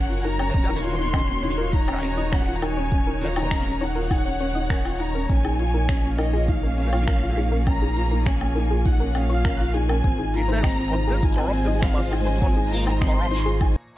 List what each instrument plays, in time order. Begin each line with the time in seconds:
Already playing: sub bass F#1, string section F#3 F#4 A#4 C#5, violin section F#5
0.10 upright piano F4, closed hi-hat
0.25 upright piano D#4, synth arpeggio sound A#4, violin section A#5, closed hi-hat
0.39 upright piano C#4, synth arpeggio sound C#5, closed hi-hat, low woodblock
0.54 sub bass D#1, string section D#3, upright piano C#4, kick, closed hi-hat
0.67 string section D#4, upright piano D#4, synth arpeggio sound A#4, closed hi-hat
0.77 violin section C#6
0.84 upright piano F4, violin section C6, closed hi-hat
0.99 upright piano D#4, synth arpeggio sound C#5, closed hi-hat
1.13 upright piano C#4, synth arpeggio sound D#5, finger snap, kick, closed hi-hat, low woodblock
1.29 upright piano C#4, closed hi-hat
1.43 upright piano D#4, synth arpeggio sound C#5, closed hi-hat
1.58 upright piano F4, synth arpeggio sound A#4, closed hi-hat
1.73 upright piano D#4, violin section A#5, kick, closed hi-hat
1.88 upright piano C#4, synth arpeggio sound C#5, closed hi-hat, low woodblock
2.03 upright piano C#4, closed hi-hat
2.17 upright piano D#4, synth arpeggio sound D#5, closed hi-hat
2.32 upright piano C#4, synth arpeggio sound C#5, violin section F#5, finger snap, kick, closed hi-hat
2.47 upright piano F4, closed hi-hat
2.55 violin section A#5
2.62 upright piano D#4, synth arpeggio sound A#4, violin section G#5, closed hi-hat, low woodblock
2.77 upright piano C#4, synth arpeggio sound C#5, closed hi-hat
2.92 upright piano C#4, kick, closed hi-hat
3.07 upright piano D#4, synth arpeggio sound A#4, closed hi-hat
3.21 upright piano F4, violin section A#5, closed hi-hat
3.36 upright piano D#4, synth arpeggio sound C#5, closed hi-hat, low woodblock
3.51 upright piano C#4, synth arpeggio sound D#5, finger snap, kick, closed hi-hat
3.66 upright piano C#4, closed hi-hat
3.81 upright piano D#4, synth arpeggio sound C#5, violin section F#5, closed hi-hat
3.95 upright piano F4, synth arpeggio sound A#4, closed hi-hat
4.11 upright piano D#4, kick, closed hi-hat, low woodblock
4.25 upright piano C#4, synth arpeggio sound C#5, closed hi-hat
4.40 upright piano C#4, synth arpeggio sound C#5, closed hi-hat
4.55 upright piano D#4, synth arpeggio sound D#5, closed hi-hat
4.70 upright piano C#4, synth arpeggio sound A#4, finger snap, kick, closed hi-hat
4.85 upright piano F4, closed hi-hat, low woodblock
5.00 upright piano D#4, synth arpeggio sound F#5, violin section A#5, closed hi-hat
5.15 upright piano C#4, synth arpeggio sound A#4, closed hi-hat
5.30 sub bass A#1, string section A#3, upright piano C#4, violin section G#5, kick, closed hi-hat
5.44 upright piano D#4, synth arpeggio sound G#4, closed hi-hat, low woodblock
5.52 string section F4
5.59 upright piano F4, closed hi-hat
5.66 string section G#4
5.74 upright piano D#4, synth arpeggio sound A#4, closed hi-hat
5.89 upright piano C#4, synth arpeggio sound C#5, finger snap, kick, closed hi-hat
6.04 upright piano C#4, closed hi-hat
6.18 upright piano D#4, synth arpeggio sound A#4, violin section D#5, closed hi-hat, low woodblock
6.33 upright piano F4, synth arpeggio sound G#4, closed hi-hat
6.48 upright piano D#4, violin section F5, kick, closed hi-hat
6.63 upright piano C#4, synth arpeggio sound A#4, closed hi-hat
6.78 upright piano C#4, violin section F5, closed hi-hat
6.93 upright piano F4, synth arpeggio sound C#5, closed hi-hat, low woodblock
7.07 upright piano C#4, synth arpeggio sound A#4, finger snap, kick, closed hi-hat
7.22 upright piano F4, closed hi-hat
7.37 upright piano D#4, synth arpeggio sound G#4, closed hi-hat
7.52 upright piano C#4, synth arpeggio sound A#4, closed hi-hat
7.67 upright piano C#4, violin section A#5, kick, closed hi-hat, low woodblock
7.82 upright piano D#4, synth arpeggio sound G#4, closed hi-hat
7.96 upright piano F4, closed hi-hat
8.11 upright piano D#4, synth arpeggio sound A#4, closed hi-hat
8.26 upright piano C#4, synth arpeggio sound C#5, violin section G#5, finger snap, kick, closed hi-hat
8.41 upright piano C#4, closed hi-hat, low woodblock
8.55 upright piano D#4, synth arpeggio sound A#4, closed hi-hat
8.70 upright piano F4, synth arpeggio sound G#4, closed hi-hat
8.86 upright piano D#4, violin section F#5, kick, closed hi-hat
9.00 upright piano C#4, synth arpeggio sound A#4, closed hi-hat
9.15 upright piano C#4, violin section F5, closed hi-hat, low woodblock
9.30 upright piano F4, synth arpeggio sound C#5, closed hi-hat
9.44 upright piano C#4, synth arpeggio sound A#4, finger snap, kick, closed hi-hat
9.60 upright piano F4, closed hi-hat
9.74 upright piano D#4, synth arpeggio sound G#4, violin section G#5, closed hi-hat
9.89 upright piano C#4, synth arpeggio sound A#4, closed hi-hat, low woodblock
10.04 sub bass G#1, string section G#3, upright piano C4, kick, closed hi-hat
10.18 upright piano D#4, synth arpeggio sound G#4, closed hi-hat
10.34 upright piano F4, violin section A#5, closed hi-hat
10.48 upright piano D#4, synth arpeggio sound C5, closed hi-hat
10.63 upright piano C4, synth arpeggio sound D#5, string section D#5, finger snap, kick, closed hi-hat, low woodblock
10.79 upright piano C4, string section C5, closed hi-hat
10.93 upright piano D#4, synth arpeggio sound C5, closed hi-hat
11.07 upright piano F4, synth arpeggio sound G#4, closed hi-hat
11.23 upright piano D#4, violin section G#5, kick, closed hi-hat
11.37 upright piano C4, synth arpeggio sound C5, closed hi-hat, low woodblock
11.53 upright piano C4, closed hi-hat
11.67 upright piano D#4, synth arpeggio sound D#5, closed hi-hat
11.82 upright piano C4, synth arpeggio sound C5, violin section F5, finger snap, kick, closed hi-hat
11.97 upright piano F4, closed hi-hat
12.11 upright piano D#4, synth arpeggio sound G#4, violin section G#5, closed hi-hat, low woodblock
12.27 upright piano C#4, synth arpeggio sound C5, closed hi-hat
12.42 upright piano C4, kick, closed hi-hat
12.56 upright piano D#4, synth arpeggio sound G#4, closed hi-hat
12.72 upright piano F4, violin section A#5, closed hi-hat
12.86 upright piano D#4, synth arpeggio sound C5, closed hi-hat, low woodblock
13.01 upright piano C4, synth arpeggio sound D#5, violin section C6, finger snap, kick, closed hi-hat
13.16 upright piano C4, closed hi-hat
13.31 upright piano D#4, synth arpeggio sound C5, closed hi-hat
13.46 upright piano F4, synth arpeggio sound G#4, closed hi-hat
13.61 upright piano D#4, violin section G#5, kick, closed hi-hat, low woodblock